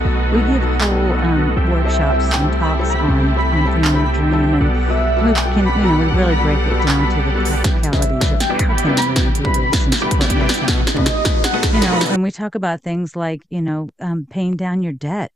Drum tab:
HH |--------------------------------|--------------------------------|--------------------------------|--------------------------------|
CP |----------------x---------------|----------------x---------------|----------------x---------------|----------------x---------------|
SD |--------------------------------|--------------------------------|--------------------------------|--------------------------------|
BD |--------------------------------|--------------------------------|--------------------------------|--------------------------------|

HH |----------------------------o---|x---x---x---x---x---x---x---xx--|x---x---x---x---x---x---x---xx--|x---x---x---x---x---x---x---xx--|
CP |----------------x---------------|--------------------------------|--------------------------------|--------------------------------|
SD |--------------------------------|o-----o-----o---o-----------o---|o-----------o---o-----o-----o---|o---o---o---o---o---o---o---o---|
BD |--------------------------------|o-----o-----o-------o-----------|o-----o-----o-------o---o-------|o-----o-----o-------o-----------|